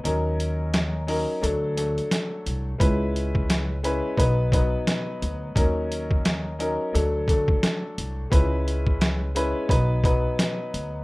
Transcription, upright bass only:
0.05 D#2
1.43 D2
2.46 C2
2.80 C#2
4.18 B1
5.22 D2
5.56 D#2
6.95 D2
7.98 C2
8.32 C#2
9.70 B1
10.74 D2

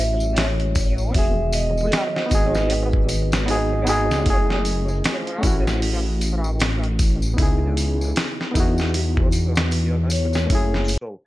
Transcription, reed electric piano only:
Already playing: A3 C#4 E4 F#4 G#4
1.11 D#3 B3
1.16 F#4 G#4
2.26 B3 D#4
2.32 F#4 G#4
3.46 B3 D#4 F#4
3.51 G#4
3.85 B3 D#4 F#4
3.89 G#4
4.22 A3 C#4
4.28 E4 G#4
5.38 A3 C#4
5.44 E4 F#4
7.34 B3 D#4
7.40 E4 G#4
8.51 B3 D#4
8.57 E4 F#4
10.47 A3 C#4
10.52 E4 G#4

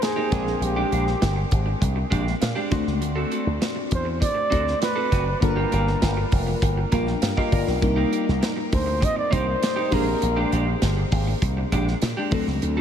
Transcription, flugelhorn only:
0.02 G#4
0.64 G4
3.95 C5
4.22 D5
4.82 B4
5.43 A#4
8.74 C5
9.04 D#5
9.18 D5
9.33 C5
9.94 A#4

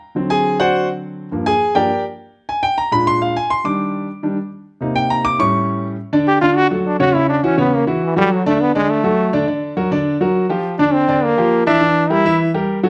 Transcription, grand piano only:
0.15 D3 F#3 C4
0.30 G#4 G#5
0.60 F#4 C5 D5 F#5
1.32 G2 F3 A#3
1.46 G#4 G#5
1.75 G2 F3 A#3 G4 A#4 D5 G5
2.49 G#5
2.63 G5
2.78 A#5
2.91 A#2 G#3 D4 B5
3.07 C6
3.22 F5
3.37 G#5
3.50 C6
3.64 D#3 G3 D4 D6
4.23 D#3 G3 D4
4.81 C3 A#3 D#4
4.96 G5
5.10 A#5
5.25 D6
5.39 A2 G3 C#4 C#6
6.13 D3 D4 D5
6.42 D3 D4 D5
6.71 F#3 F#4 A4
7.00 C#3 C#4 C#5
7.14 C#3 C#4 C#5
7.43 E3 E4 F#4
7.58 C#3 C#4 C#5
7.87 E3 E4 F#4
8.16 F#3 F#4 A4
8.46 D3 D4 D5
8.75 D3 D4 D5
9.04 F#3 F#4 A4
9.33 D3 D4 D5
9.47 D3 D4 D5
9.77 F#3 F#4 A#4
9.91 D3 D4 D5
10.21 F#3 F#4 A#4
10.49 F3 F4 G4
10.79 D3 D4 D5
11.08 D3 D4 D5
11.37 F3 F4 G4
11.67 E3 E4 E5
11.81 E3 E4 E5
12.10 G3 G4 A#4
12.25 E3 E4 E5
12.54 G3 G4 A#4
12.83 F#3 F#4 A4

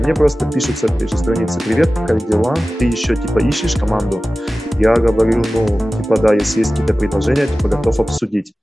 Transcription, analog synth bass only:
0.04 D3
0.16 D2
0.40 D2
0.64 D2
0.88 E2
1.12 F2
1.36 F2
1.48 F2
1.72 F2
1.96 F3
2.08 F2
2.32 F2
2.56 F2
2.80 A1
3.04 A#1
3.28 A#1
3.40 A#1
3.64 A#1
3.88 A#2
4.00 A#1
4.24 A#1
4.48 A#1
4.72 G1
4.96 A1
5.20 A1
5.32 A1
5.56 A1
5.80 A2
5.92 A1
6.16 A1
6.40 A1
6.64 D2
7.12 D2
7.24 D2
7.48 D2
7.72 D3
7.84 D2
8.08 D2

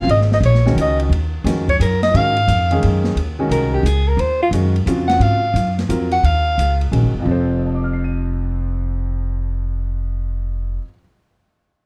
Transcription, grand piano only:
0.66 D#3 G#3 C#4 F#4
1.45 D#3 G#3 C#4 F#4
2.14 D#3 G#3 C#4 F#4
2.71 D#3 G#3 C#4 G#4
3.39 D#3 G#3 C#4 F#4
4.53 D#3 G#3 C#4 F#4
4.86 C#3 C4 F4 F#4
5.89 F#3 C4 F4 A#4
6.91 D#3 G#3 C#4 F#4
7.19 F2 F3
7.25 C4 A4
7.31 C5
7.59 D#5
7.66 A5
7.75 D6
7.84 F6
7.93 C7
8.04 D#7

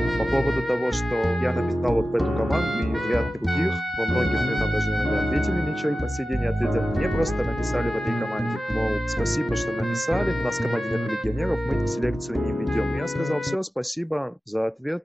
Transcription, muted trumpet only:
Already playing: A#4
0.92 G#4
2.52 F5
2.94 B4
3.47 F#5
6.95 F#4
7.29 G#4
8.55 C5
9.19 A#4
9.51 C#5
9.82 C5
10.13 A#4
10.76 C#5
11.08 C5
11.39 A#4
12.67 G#4
12.99 B4

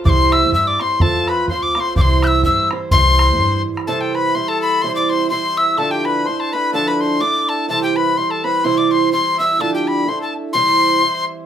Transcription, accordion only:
0.06 C5
0.32 E5
0.53 E5
0.67 D5
0.80 C5
1.01 A4
1.28 B4
1.49 C5
1.80 C5
1.96 C5
2.23 E5
2.43 E5
2.92 C5
3.87 A4
4.14 B4
4.35 C5
4.48 A4
4.83 C5
4.97 D5
5.10 C5
5.30 C5
5.57 E5
5.77 A4
5.91 G4
6.05 B4
6.25 C5
6.52 B4
6.73 A4
6.86 B4
7.00 C5
7.21 D5
7.48 A4
7.70 A4
7.82 G4
7.96 B4
8.16 C5
8.29 A4
8.43 B4
8.63 C5
8.77 D5
8.90 C5
9.12 C5
9.38 E5
9.59 A4
9.72 G4
10.08 C5
10.21 A4
10.54 C5

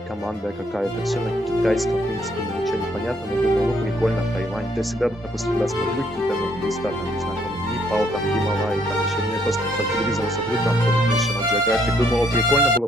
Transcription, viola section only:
Already playing: A4
0.20 D4
0.37 E4
0.52 F4
0.68 E4
0.83 F4
0.99 G4
1.14 A4
1.30 G4
1.44 F4
1.75 G4
2.06 A4
2.22 A#4
2.36 A4
2.52 G4
2.67 A4
2.82 A4
2.96 F4
3.26 G4
3.57 F4
3.73 D#4
3.87 D4
5.40 F4
5.56 G4
5.71 A4
5.86 F4
6.17 G4
6.31 A4
6.61 G4
6.77 G4
6.91 F4
7.06 G4
7.36 A4
7.67 A#4
7.81 A4
8.12 G4
8.42 A#4
8.57 A4
8.71 G4
8.85 A#4
9.16 A4
9.30 A#4
9.61 C5
9.90 A#4
10.20 A4
10.50 A#4
10.80 C5
11.10 D5
11.40 F5
11.70 E5
12.01 D5
12.31 F5

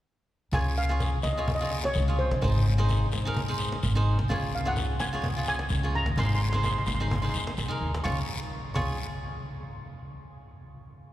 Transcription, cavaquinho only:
0.53 F4 G#4 C#5
0.89 F4 G#4 C#5
1.38 F4 G#4 C#5
1.60 F4 G#4 C#5
2.08 F4 G#4 C#5
2.42 D#4 G#4 C5
2.78 D#4 G#4 C5
3.25 D#4 G#4 A#4
3.48 D#4 G#4 C5
3.95 D#4 G#4 C5
4.29 F4 G#4 C#5
4.65 F4 G#4 C#5
5.13 F4 G#4 C#5
5.37 F4 G#4 C#5
5.83 F4 G#4 C#5
6.18 D#4 G#4 C5
6.53 D#4 G#4 C5
7.00 D#4 G#4 C5
7.22 D#4 G#4 C5
7.68 D#4 G#4 A#4
8.04 F4 G#4 C#5
8.75 F4 G#4 C#5

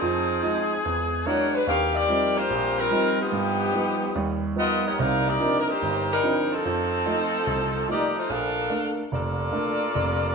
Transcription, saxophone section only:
Already playing: F3 C4 D#4 G#4
1.26 A#3 D4 F#4 C#5
1.55 G#3 D4 F#4 B4
1.69 C4 G4 A#4 F5
1.95 C4 G4 A#4 D5
2.37 A#3 F4 G4 C5
2.79 G3 C4 F4 A#4
3.21 F3 B3 D#4 G4
4.58 B3 F4 A#4 D#5
4.87 A#3 D#4 G4 C#5
5.00 D#4 A#4 D5 F5
5.28 A#3 D#4 G4 D5
5.60 A#4
5.69 A#3 D#4 G4 C5
6.12 G3 D4 D#4 A#4
6.52 F3 C4 D#4 A4
7.90 A#3 D#4 G4 D5
8.17 A3 D#4 F4 C5
8.31 D4 A4 A#4 F5
9.14 A#3 F4 A4 D5

